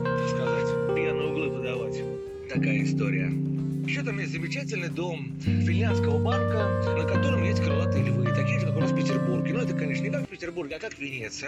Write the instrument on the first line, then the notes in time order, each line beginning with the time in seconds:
tine electric piano
Already playing: C3 E3 A#3 A#4 C5
0.05 C5
0.47 A#4
0.89 G4
2.55 D3 F3 C4
5.46 G2 F3 A#3
5.90 A#4
6.32 D5
6.60 C5
6.87 A#4
7.13 G2 F3 A#3 C5
7.70 C#5
7.97 A2 C#3 G3
8.26 D5
8.80 D3 F3 C4 C5
9.09 D5